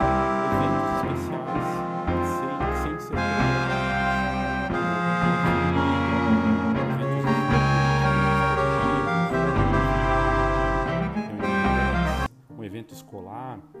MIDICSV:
0, 0, Header, 1, 7, 480
1, 0, Start_track
1, 0, Key_signature, -4, "minor"
1, 0, Tempo, 520382
1, 962, Time_signature, 4, 2, 24, 8
1, 4331, Tempo, 511945
1, 9131, Tempo, 520382
1, 11389, End_track
2, 0, Start_track
2, 0, Title_t, "Bandoneon"
2, 0, Program_c, 0, 23
2, 0, Note_on_c, 0, 60, 76
2, 0, Note_on_c, 0, 64, 71
2, 0, Note_on_c, 0, 67, 108
2, 936, Note_off_c, 0, 67, 0
2, 937, Note_off_c, 0, 60, 0
2, 937, Note_off_c, 0, 64, 0
2, 979, Note_on_c, 0, 60, 81
2, 983, Note_on_c, 0, 51, 68
2, 988, Note_on_c, 0, 56, 62
2, 1082, Note_off_c, 0, 60, 0
2, 1208, Note_on_c, 0, 63, 74
2, 1260, Note_off_c, 0, 63, 0
2, 1328, Note_off_c, 0, 56, 0
2, 1342, Note_on_c, 0, 56, 59
2, 1342, Note_on_c, 0, 65, 79
2, 1345, Note_on_c, 0, 60, 55
2, 1894, Note_off_c, 0, 51, 0
2, 2623, Note_off_c, 0, 56, 0
2, 2623, Note_off_c, 0, 65, 0
2, 2625, Note_off_c, 0, 60, 0
2, 2910, Note_on_c, 0, 77, 89
2, 2913, Note_on_c, 0, 72, 76
2, 2927, Note_on_c, 0, 80, 108
2, 3356, Note_off_c, 0, 80, 0
2, 3384, Note_off_c, 0, 72, 0
2, 3397, Note_on_c, 0, 72, 74
2, 3414, Note_on_c, 0, 79, 106
2, 3823, Note_off_c, 0, 77, 0
2, 4306, Note_off_c, 0, 72, 0
2, 4315, Note_off_c, 0, 79, 0
2, 4356, Note_on_c, 0, 68, 78
2, 4360, Note_on_c, 0, 72, 77
2, 4363, Note_on_c, 0, 77, 102
2, 5268, Note_off_c, 0, 68, 0
2, 5270, Note_off_c, 0, 72, 0
2, 5271, Note_off_c, 0, 77, 0
2, 5321, Note_on_c, 0, 61, 72
2, 5326, Note_on_c, 0, 70, 98
2, 6225, Note_off_c, 0, 61, 0
2, 6227, Note_off_c, 0, 70, 0
2, 6277, Note_on_c, 0, 73, 98
2, 6324, Note_off_c, 0, 73, 0
2, 6389, Note_on_c, 0, 72, 90
2, 6438, Note_off_c, 0, 72, 0
2, 6503, Note_on_c, 0, 73, 93
2, 6718, Note_off_c, 0, 73, 0
2, 6735, Note_on_c, 0, 79, 91
2, 6736, Note_on_c, 0, 73, 86
2, 6739, Note_on_c, 0, 82, 111
2, 6844, Note_off_c, 0, 82, 0
2, 6969, Note_off_c, 0, 73, 0
2, 6983, Note_on_c, 0, 73, 84
2, 6990, Note_on_c, 0, 80, 121
2, 7452, Note_off_c, 0, 73, 0
2, 7452, Note_off_c, 0, 79, 0
2, 7466, Note_on_c, 0, 73, 90
2, 7466, Note_on_c, 0, 79, 127
2, 7467, Note_on_c, 0, 70, 90
2, 7474, Note_off_c, 0, 80, 0
2, 7939, Note_off_c, 0, 73, 0
2, 7944, Note_off_c, 0, 70, 0
2, 7952, Note_off_c, 0, 79, 0
2, 7953, Note_on_c, 0, 73, 103
2, 7958, Note_on_c, 0, 70, 79
2, 7960, Note_on_c, 0, 67, 85
2, 8429, Note_on_c, 0, 77, 98
2, 8437, Note_off_c, 0, 73, 0
2, 8628, Note_off_c, 0, 70, 0
2, 8629, Note_off_c, 0, 67, 0
2, 8644, Note_off_c, 0, 77, 0
2, 8670, Note_on_c, 0, 76, 102
2, 8672, Note_on_c, 0, 72, 78
2, 8673, Note_on_c, 0, 67, 75
2, 8784, Note_off_c, 0, 76, 0
2, 8801, Note_on_c, 0, 73, 91
2, 8848, Note_off_c, 0, 73, 0
2, 8895, Note_off_c, 0, 72, 0
2, 8909, Note_on_c, 0, 72, 93
2, 8959, Note_off_c, 0, 72, 0
2, 9027, Note_off_c, 0, 67, 0
2, 9039, Note_on_c, 0, 64, 66
2, 9041, Note_on_c, 0, 67, 68
2, 9041, Note_on_c, 0, 72, 96
2, 10067, Note_off_c, 0, 64, 0
2, 10069, Note_off_c, 0, 67, 0
2, 10113, Note_on_c, 0, 76, 87
2, 10137, Note_off_c, 0, 72, 0
2, 10215, Note_off_c, 0, 76, 0
2, 10239, Note_on_c, 0, 79, 81
2, 10287, Note_off_c, 0, 79, 0
2, 10367, Note_on_c, 0, 80, 83
2, 10468, Note_off_c, 0, 80, 0
2, 10613, Note_on_c, 0, 79, 114
2, 10618, Note_on_c, 0, 72, 76
2, 11041, Note_off_c, 0, 79, 0
2, 11093, Note_on_c, 0, 77, 81
2, 11196, Note_off_c, 0, 77, 0
2, 11201, Note_on_c, 0, 75, 86
2, 11248, Note_off_c, 0, 75, 0
2, 11330, Note_on_c, 0, 73, 98
2, 11389, Note_off_c, 0, 72, 0
2, 11389, Note_off_c, 0, 73, 0
2, 11389, End_track
3, 0, Start_track
3, 0, Title_t, "Flute"
3, 0, Program_c, 1, 73
3, 9, Note_on_c, 1, 70, 80
3, 504, Note_on_c, 1, 72, 72
3, 518, Note_off_c, 1, 70, 0
3, 852, Note_off_c, 1, 72, 0
3, 1926, Note_on_c, 1, 72, 88
3, 2375, Note_off_c, 1, 72, 0
3, 2390, Note_on_c, 1, 68, 76
3, 2848, Note_off_c, 1, 68, 0
3, 11389, End_track
4, 0, Start_track
4, 0, Title_t, "String section"
4, 0, Program_c, 2, 48
4, 2895, Note_on_c, 2, 56, 54
4, 2899, Note_on_c, 2, 60, 49
4, 2903, Note_on_c, 2, 65, 64
4, 3094, Note_off_c, 2, 56, 0
4, 3096, Note_off_c, 2, 60, 0
4, 3098, Note_off_c, 2, 65, 0
4, 3128, Note_on_c, 2, 53, 91
4, 3131, Note_on_c, 2, 65, 95
4, 3135, Note_on_c, 2, 60, 81
4, 4269, Note_off_c, 2, 53, 0
4, 4271, Note_off_c, 2, 65, 0
4, 4272, Note_off_c, 2, 60, 0
4, 4347, Note_on_c, 2, 60, 50
4, 4347, Note_on_c, 2, 65, 56
4, 4350, Note_on_c, 2, 56, 50
4, 4541, Note_off_c, 2, 60, 0
4, 4541, Note_off_c, 2, 65, 0
4, 4543, Note_off_c, 2, 56, 0
4, 4824, Note_on_c, 2, 58, 60
4, 4824, Note_on_c, 2, 61, 51
4, 4828, Note_on_c, 2, 68, 69
4, 5020, Note_off_c, 2, 58, 0
4, 5020, Note_off_c, 2, 61, 0
4, 5022, Note_off_c, 2, 68, 0
4, 5060, Note_on_c, 2, 58, 86
4, 5063, Note_on_c, 2, 61, 85
4, 5068, Note_on_c, 2, 68, 105
4, 6192, Note_off_c, 2, 58, 0
4, 6193, Note_off_c, 2, 61, 0
4, 6196, Note_off_c, 2, 68, 0
4, 6254, Note_on_c, 2, 61, 50
4, 6256, Note_on_c, 2, 58, 57
4, 6260, Note_on_c, 2, 68, 61
4, 6451, Note_off_c, 2, 61, 0
4, 6452, Note_off_c, 2, 58, 0
4, 6455, Note_off_c, 2, 68, 0
4, 6732, Note_on_c, 2, 58, 57
4, 6739, Note_on_c, 2, 61, 55
4, 6739, Note_on_c, 2, 67, 61
4, 6930, Note_off_c, 2, 58, 0
4, 6934, Note_off_c, 2, 61, 0
4, 6934, Note_off_c, 2, 67, 0
4, 6972, Note_on_c, 2, 58, 103
4, 6973, Note_on_c, 2, 70, 106
4, 6975, Note_on_c, 2, 61, 83
4, 8112, Note_off_c, 2, 58, 0
4, 8112, Note_off_c, 2, 70, 0
4, 8114, Note_off_c, 2, 61, 0
4, 8166, Note_on_c, 2, 58, 52
4, 8167, Note_on_c, 2, 61, 50
4, 8171, Note_on_c, 2, 67, 63
4, 8370, Note_off_c, 2, 58, 0
4, 8370, Note_off_c, 2, 61, 0
4, 8372, Note_off_c, 2, 67, 0
4, 8649, Note_on_c, 2, 60, 55
4, 8650, Note_on_c, 2, 64, 51
4, 8651, Note_on_c, 2, 67, 65
4, 8852, Note_off_c, 2, 60, 0
4, 8852, Note_off_c, 2, 64, 0
4, 8852, Note_off_c, 2, 67, 0
4, 8878, Note_on_c, 2, 60, 93
4, 8882, Note_on_c, 2, 64, 88
4, 8882, Note_on_c, 2, 67, 108
4, 10023, Note_off_c, 2, 60, 0
4, 10026, Note_off_c, 2, 64, 0
4, 10026, Note_off_c, 2, 67, 0
4, 10098, Note_on_c, 2, 60, 51
4, 10098, Note_on_c, 2, 64, 47
4, 10102, Note_on_c, 2, 67, 56
4, 10298, Note_off_c, 2, 60, 0
4, 10298, Note_off_c, 2, 64, 0
4, 10300, Note_off_c, 2, 67, 0
4, 10588, Note_on_c, 2, 56, 51
4, 10589, Note_on_c, 2, 65, 49
4, 10594, Note_on_c, 2, 67, 58
4, 10782, Note_off_c, 2, 56, 0
4, 10783, Note_off_c, 2, 65, 0
4, 10785, Note_off_c, 2, 67, 0
4, 10825, Note_on_c, 2, 56, 91
4, 10825, Note_on_c, 2, 65, 88
4, 10828, Note_on_c, 2, 79, 104
4, 11389, Note_off_c, 2, 56, 0
4, 11389, Note_off_c, 2, 65, 0
4, 11389, Note_off_c, 2, 79, 0
4, 11389, End_track
5, 0, Start_track
5, 0, Title_t, "Upright piano"
5, 0, Program_c, 3, 0
5, 0, Note_on_c, 3, 36, 79
5, 0, Note_on_c, 3, 48, 77
5, 0, Note_on_c, 3, 52, 67
5, 0, Note_on_c, 3, 55, 63
5, 0, Note_on_c, 3, 60, 58
5, 0, Note_on_c, 3, 67, 71
5, 203, Note_off_c, 3, 36, 0
5, 203, Note_off_c, 3, 52, 0
5, 203, Note_off_c, 3, 60, 0
5, 204, Note_off_c, 3, 48, 0
5, 204, Note_off_c, 3, 55, 0
5, 204, Note_off_c, 3, 67, 0
5, 470, Note_on_c, 3, 55, 61
5, 471, Note_on_c, 3, 31, 75
5, 472, Note_on_c, 3, 52, 71
5, 472, Note_on_c, 3, 60, 60
5, 475, Note_on_c, 3, 43, 72
5, 479, Note_on_c, 3, 67, 75
5, 678, Note_off_c, 3, 31, 0
5, 678, Note_off_c, 3, 55, 0
5, 679, Note_off_c, 3, 52, 0
5, 679, Note_off_c, 3, 60, 0
5, 680, Note_off_c, 3, 43, 0
5, 682, Note_off_c, 3, 67, 0
5, 781, Note_on_c, 3, 38, 41
5, 837, Note_on_c, 3, 39, 50
5, 841, Note_off_c, 3, 38, 0
5, 893, Note_on_c, 3, 40, 60
5, 899, Note_off_c, 3, 39, 0
5, 947, Note_on_c, 3, 56, 55
5, 949, Note_on_c, 3, 51, 61
5, 949, Note_on_c, 3, 65, 65
5, 950, Note_on_c, 3, 53, 70
5, 951, Note_on_c, 3, 41, 72
5, 951, Note_on_c, 3, 60, 56
5, 957, Note_off_c, 3, 40, 0
5, 1155, Note_off_c, 3, 56, 0
5, 1156, Note_off_c, 3, 51, 0
5, 1156, Note_off_c, 3, 53, 0
5, 1156, Note_off_c, 3, 65, 0
5, 1157, Note_off_c, 3, 41, 0
5, 1157, Note_off_c, 3, 60, 0
5, 1426, Note_on_c, 3, 51, 59
5, 1429, Note_on_c, 3, 36, 65
5, 1429, Note_on_c, 3, 60, 46
5, 1431, Note_on_c, 3, 48, 71
5, 1432, Note_on_c, 3, 56, 49
5, 1432, Note_on_c, 3, 65, 62
5, 1634, Note_off_c, 3, 51, 0
5, 1635, Note_off_c, 3, 36, 0
5, 1635, Note_off_c, 3, 60, 0
5, 1636, Note_off_c, 3, 48, 0
5, 1637, Note_off_c, 3, 56, 0
5, 1637, Note_off_c, 3, 65, 0
5, 1908, Note_on_c, 3, 56, 51
5, 1914, Note_on_c, 3, 41, 73
5, 1914, Note_on_c, 3, 53, 68
5, 1915, Note_on_c, 3, 51, 61
5, 1916, Note_on_c, 3, 60, 60
5, 1918, Note_on_c, 3, 65, 74
5, 2117, Note_off_c, 3, 56, 0
5, 2120, Note_off_c, 3, 41, 0
5, 2120, Note_off_c, 3, 53, 0
5, 2121, Note_off_c, 3, 51, 0
5, 2121, Note_off_c, 3, 60, 0
5, 2122, Note_off_c, 3, 65, 0
5, 2397, Note_on_c, 3, 51, 60
5, 2400, Note_on_c, 3, 48, 70
5, 2401, Note_on_c, 3, 56, 58
5, 2402, Note_on_c, 3, 36, 77
5, 2402, Note_on_c, 3, 60, 57
5, 2405, Note_on_c, 3, 65, 68
5, 2606, Note_off_c, 3, 51, 0
5, 2607, Note_off_c, 3, 48, 0
5, 2608, Note_off_c, 3, 36, 0
5, 2608, Note_off_c, 3, 56, 0
5, 2608, Note_off_c, 3, 60, 0
5, 2610, Note_off_c, 3, 65, 0
5, 2884, Note_on_c, 3, 41, 59
5, 2885, Note_on_c, 3, 53, 61
5, 2886, Note_on_c, 3, 48, 53
5, 2888, Note_on_c, 3, 65, 53
5, 2889, Note_on_c, 3, 56, 41
5, 3089, Note_off_c, 3, 41, 0
5, 3089, Note_off_c, 3, 48, 0
5, 3090, Note_off_c, 3, 53, 0
5, 3090, Note_off_c, 3, 65, 0
5, 3091, Note_off_c, 3, 56, 0
5, 3112, Note_on_c, 3, 48, 70
5, 3124, Note_on_c, 3, 53, 68
5, 3125, Note_off_c, 3, 48, 0
5, 3131, Note_on_c, 3, 48, 90
5, 3134, Note_on_c, 3, 36, 92
5, 3136, Note_on_c, 3, 60, 73
5, 3147, Note_on_c, 3, 65, 86
5, 4267, Note_off_c, 3, 53, 0
5, 4270, Note_off_c, 3, 48, 0
5, 4272, Note_off_c, 3, 36, 0
5, 4273, Note_off_c, 3, 60, 0
5, 4279, Note_off_c, 3, 65, 0
5, 4332, Note_on_c, 3, 48, 50
5, 4332, Note_on_c, 3, 53, 61
5, 4332, Note_on_c, 3, 56, 50
5, 4334, Note_on_c, 3, 41, 64
5, 4334, Note_on_c, 3, 65, 57
5, 4534, Note_off_c, 3, 41, 0
5, 4534, Note_off_c, 3, 48, 0
5, 4534, Note_off_c, 3, 56, 0
5, 4534, Note_off_c, 3, 65, 0
5, 4537, Note_off_c, 3, 53, 0
5, 4816, Note_on_c, 3, 56, 43
5, 4817, Note_on_c, 3, 41, 62
5, 4817, Note_on_c, 3, 49, 53
5, 4818, Note_on_c, 3, 58, 44
5, 4821, Note_on_c, 3, 53, 56
5, 4821, Note_on_c, 3, 65, 59
5, 5010, Note_off_c, 3, 49, 0
5, 5016, Note_off_c, 3, 41, 0
5, 5016, Note_off_c, 3, 56, 0
5, 5017, Note_off_c, 3, 58, 0
5, 5018, Note_off_c, 3, 53, 0
5, 5018, Note_off_c, 3, 65, 0
5, 5024, Note_on_c, 3, 49, 79
5, 5036, Note_on_c, 3, 56, 68
5, 5042, Note_on_c, 3, 53, 95
5, 5047, Note_on_c, 3, 41, 99
5, 5051, Note_on_c, 3, 58, 76
5, 5059, Note_on_c, 3, 65, 82
5, 6174, Note_off_c, 3, 49, 0
5, 6180, Note_off_c, 3, 56, 0
5, 6183, Note_off_c, 3, 53, 0
5, 6186, Note_off_c, 3, 41, 0
5, 6187, Note_off_c, 3, 58, 0
5, 6192, Note_off_c, 3, 65, 0
5, 6250, Note_on_c, 3, 49, 55
5, 6253, Note_on_c, 3, 56, 50
5, 6254, Note_on_c, 3, 41, 65
5, 6254, Note_on_c, 3, 58, 53
5, 6254, Note_on_c, 3, 65, 67
5, 6256, Note_on_c, 3, 53, 62
5, 6449, Note_off_c, 3, 49, 0
5, 6451, Note_off_c, 3, 41, 0
5, 6451, Note_off_c, 3, 56, 0
5, 6451, Note_off_c, 3, 65, 0
5, 6452, Note_off_c, 3, 58, 0
5, 6453, Note_off_c, 3, 53, 0
5, 6714, Note_on_c, 3, 49, 55
5, 6718, Note_on_c, 3, 55, 51
5, 6718, Note_on_c, 3, 67, 56
5, 6719, Note_on_c, 3, 31, 63
5, 6719, Note_on_c, 3, 58, 47
5, 6720, Note_on_c, 3, 43, 60
5, 6921, Note_off_c, 3, 49, 0
5, 6923, Note_off_c, 3, 55, 0
5, 6923, Note_off_c, 3, 67, 0
5, 6924, Note_off_c, 3, 31, 0
5, 6924, Note_off_c, 3, 43, 0
5, 6924, Note_off_c, 3, 58, 0
5, 6947, Note_on_c, 3, 49, 74
5, 6961, Note_off_c, 3, 49, 0
5, 6966, Note_on_c, 3, 49, 99
5, 6968, Note_on_c, 3, 37, 97
5, 6972, Note_on_c, 3, 58, 80
5, 6988, Note_on_c, 3, 70, 90
5, 8109, Note_off_c, 3, 49, 0
5, 8110, Note_off_c, 3, 37, 0
5, 8112, Note_off_c, 3, 58, 0
5, 8120, Note_off_c, 3, 70, 0
5, 8154, Note_on_c, 3, 55, 54
5, 8155, Note_on_c, 3, 43, 61
5, 8155, Note_on_c, 3, 49, 53
5, 8155, Note_on_c, 3, 58, 52
5, 8156, Note_on_c, 3, 31, 70
5, 8159, Note_on_c, 3, 67, 63
5, 8364, Note_off_c, 3, 43, 0
5, 8364, Note_off_c, 3, 49, 0
5, 8364, Note_off_c, 3, 55, 0
5, 8365, Note_off_c, 3, 31, 0
5, 8365, Note_off_c, 3, 58, 0
5, 8366, Note_off_c, 3, 67, 0
5, 8640, Note_on_c, 3, 52, 51
5, 8642, Note_on_c, 3, 55, 47
5, 8643, Note_on_c, 3, 36, 60
5, 8643, Note_on_c, 3, 48, 58
5, 8643, Note_on_c, 3, 60, 48
5, 8647, Note_on_c, 3, 67, 58
5, 8847, Note_off_c, 3, 52, 0
5, 8848, Note_off_c, 3, 55, 0
5, 8849, Note_off_c, 3, 36, 0
5, 8849, Note_off_c, 3, 48, 0
5, 8849, Note_off_c, 3, 60, 0
5, 8850, Note_off_c, 3, 67, 0
5, 8871, Note_on_c, 3, 52, 78
5, 8886, Note_on_c, 3, 55, 72
5, 8892, Note_on_c, 3, 31, 93
5, 8892, Note_on_c, 3, 43, 84
5, 8899, Note_on_c, 3, 60, 72
5, 8908, Note_on_c, 3, 67, 92
5, 10020, Note_off_c, 3, 52, 0
5, 10027, Note_off_c, 3, 55, 0
5, 10030, Note_off_c, 3, 31, 0
5, 10030, Note_off_c, 3, 43, 0
5, 10034, Note_off_c, 3, 60, 0
5, 10038, Note_off_c, 3, 67, 0
5, 10092, Note_on_c, 3, 36, 61
5, 10092, Note_on_c, 3, 48, 61
5, 10093, Note_on_c, 3, 52, 54
5, 10093, Note_on_c, 3, 60, 49
5, 10094, Note_on_c, 3, 67, 57
5, 10095, Note_on_c, 3, 55, 50
5, 10295, Note_off_c, 3, 36, 0
5, 10295, Note_off_c, 3, 48, 0
5, 10296, Note_off_c, 3, 52, 0
5, 10296, Note_off_c, 3, 60, 0
5, 10296, Note_off_c, 3, 67, 0
5, 10297, Note_off_c, 3, 55, 0
5, 10583, Note_on_c, 3, 53, 61
5, 10587, Note_on_c, 3, 56, 44
5, 10588, Note_on_c, 3, 60, 48
5, 10593, Note_on_c, 3, 41, 57
5, 10594, Note_on_c, 3, 67, 58
5, 10782, Note_off_c, 3, 56, 0
5, 10782, Note_off_c, 3, 60, 0
5, 10784, Note_off_c, 3, 53, 0
5, 10785, Note_off_c, 3, 41, 0
5, 10785, Note_off_c, 3, 67, 0
5, 10800, Note_on_c, 3, 53, 77
5, 10813, Note_on_c, 3, 56, 66
5, 10816, Note_on_c, 3, 36, 89
5, 10816, Note_on_c, 3, 48, 91
5, 10825, Note_on_c, 3, 60, 70
5, 10834, Note_on_c, 3, 79, 80
5, 11389, Note_off_c, 3, 36, 0
5, 11389, Note_off_c, 3, 48, 0
5, 11389, Note_off_c, 3, 53, 0
5, 11389, Note_off_c, 3, 56, 0
5, 11389, Note_off_c, 3, 60, 0
5, 11389, Note_off_c, 3, 79, 0
5, 11389, End_track
6, 0, Start_track
6, 0, Title_t, "Cello"
6, 0, Program_c, 4, 42
6, 0, Note_on_c, 4, 55, 85
6, 930, Note_off_c, 4, 55, 0
6, 955, Note_on_c, 4, 48, 66
6, 1064, Note_off_c, 4, 48, 0
6, 1191, Note_on_c, 4, 51, 62
6, 1247, Note_off_c, 4, 51, 0
6, 1334, Note_on_c, 4, 53, 64
6, 2619, Note_off_c, 4, 53, 0
6, 2909, Note_on_c, 4, 56, 85
6, 3346, Note_off_c, 4, 56, 0
6, 3383, Note_on_c, 4, 55, 78
6, 4299, Note_off_c, 4, 55, 0
6, 4354, Note_on_c, 4, 53, 92
6, 5267, Note_off_c, 4, 53, 0
6, 5313, Note_on_c, 4, 46, 90
6, 6221, Note_off_c, 4, 46, 0
6, 6261, Note_on_c, 4, 49, 84
6, 6311, Note_off_c, 4, 49, 0
6, 6381, Note_on_c, 4, 48, 76
6, 6432, Note_off_c, 4, 48, 0
6, 6496, Note_on_c, 4, 49, 84
6, 6714, Note_off_c, 4, 49, 0
6, 6743, Note_on_c, 4, 58, 93
6, 6847, Note_off_c, 4, 58, 0
6, 6978, Note_on_c, 4, 56, 90
6, 7421, Note_off_c, 4, 56, 0
6, 7454, Note_on_c, 4, 55, 86
6, 7898, Note_off_c, 4, 55, 0
6, 7940, Note_on_c, 4, 49, 84
6, 8383, Note_off_c, 4, 49, 0
6, 8423, Note_on_c, 4, 53, 88
6, 8641, Note_off_c, 4, 53, 0
6, 8655, Note_on_c, 4, 52, 86
6, 8759, Note_off_c, 4, 52, 0
6, 8765, Note_on_c, 4, 49, 80
6, 8820, Note_off_c, 4, 49, 0
6, 8888, Note_on_c, 4, 48, 80
6, 8943, Note_off_c, 4, 48, 0
6, 9015, Note_on_c, 4, 48, 84
6, 10056, Note_off_c, 4, 48, 0
6, 10090, Note_on_c, 4, 52, 78
6, 10203, Note_off_c, 4, 52, 0
6, 10226, Note_on_c, 4, 55, 75
6, 10277, Note_off_c, 4, 55, 0
6, 10343, Note_on_c, 4, 56, 86
6, 10449, Note_off_c, 4, 56, 0
6, 10585, Note_on_c, 4, 55, 89
6, 11026, Note_off_c, 4, 55, 0
6, 11071, Note_on_c, 4, 53, 79
6, 11174, Note_off_c, 4, 53, 0
6, 11189, Note_on_c, 4, 51, 73
6, 11239, Note_off_c, 4, 51, 0
6, 11310, Note_on_c, 4, 49, 63
6, 11389, Note_off_c, 4, 49, 0
6, 11389, End_track
7, 0, Start_track
7, 0, Title_t, "Upright bass"
7, 0, Program_c, 5, 32
7, 10, Note_on_c, 5, 36, 93
7, 210, Note_off_c, 5, 36, 0
7, 480, Note_on_c, 5, 31, 89
7, 683, Note_off_c, 5, 31, 0
7, 778, Note_on_c, 5, 38, 40
7, 830, Note_off_c, 5, 38, 0
7, 836, Note_on_c, 5, 39, 48
7, 887, Note_off_c, 5, 39, 0
7, 893, Note_on_c, 5, 40, 55
7, 948, Note_off_c, 5, 40, 0
7, 954, Note_on_c, 5, 41, 70
7, 1158, Note_off_c, 5, 41, 0
7, 1432, Note_on_c, 5, 36, 78
7, 1637, Note_off_c, 5, 36, 0
7, 1910, Note_on_c, 5, 41, 84
7, 2118, Note_off_c, 5, 41, 0
7, 2401, Note_on_c, 5, 36, 82
7, 2608, Note_off_c, 5, 36, 0
7, 2885, Note_on_c, 5, 41, 64
7, 3089, Note_off_c, 5, 41, 0
7, 3128, Note_on_c, 5, 36, 94
7, 4269, Note_off_c, 5, 36, 0
7, 4337, Note_on_c, 5, 41, 75
7, 4536, Note_off_c, 5, 41, 0
7, 4822, Note_on_c, 5, 41, 64
7, 5019, Note_off_c, 5, 41, 0
7, 5062, Note_on_c, 5, 41, 101
7, 6193, Note_off_c, 5, 41, 0
7, 6253, Note_on_c, 5, 41, 71
7, 6451, Note_off_c, 5, 41, 0
7, 6735, Note_on_c, 5, 31, 61
7, 6932, Note_off_c, 5, 31, 0
7, 6970, Note_on_c, 5, 37, 99
7, 8111, Note_off_c, 5, 37, 0
7, 8175, Note_on_c, 5, 31, 77
7, 8374, Note_off_c, 5, 31, 0
7, 8654, Note_on_c, 5, 36, 63
7, 8854, Note_off_c, 5, 36, 0
7, 8892, Note_on_c, 5, 31, 100
7, 10031, Note_off_c, 5, 31, 0
7, 10092, Note_on_c, 5, 36, 72
7, 10295, Note_off_c, 5, 36, 0
7, 10584, Note_on_c, 5, 41, 58
7, 10780, Note_off_c, 5, 41, 0
7, 10830, Note_on_c, 5, 36, 91
7, 11389, Note_off_c, 5, 36, 0
7, 11389, End_track
0, 0, End_of_file